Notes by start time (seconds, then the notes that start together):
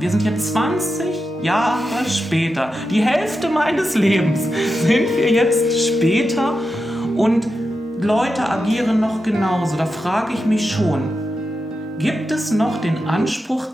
0.05 G#2 D#4
0.38 D#3
0.70 F4
1.02 D#4
1.38 C4
2.06 G2
2.40 F2
2.73 D#2 D4
3.24 D#4
3.40 F4
3.72 D#3
4.05 A#2 D#4
4.38 A#3
4.55 G4
4.74 A#4
5.05 D#3 A#4
5.38 D#2
5.72 A#3
6.05 A#3
6.38 G4
6.72 A#2
7.05 G4
7.38 A#3
7.70 D#3
8.03 F2 D4
8.39 G#3
8.53 D#4
8.70 F4
9.03 C4
9.34 C3 F4
9.69 C4
10.04 G#3
10.35 F3 D#4
10.69 G#2 D#3 C4
11.04 C4
11.37 C4
11.71 C4
12.02 D#3
12.37 C4
12.67 C4 F4
13.01 D#3
13.18 G4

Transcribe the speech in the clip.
wir sind jetzt 20 Jahre später, die Hälfte meines Lebens sind wir jetzt später und Leute agieren noch genauso. Da frage ich mich schon, gibt es noch den Anspruch,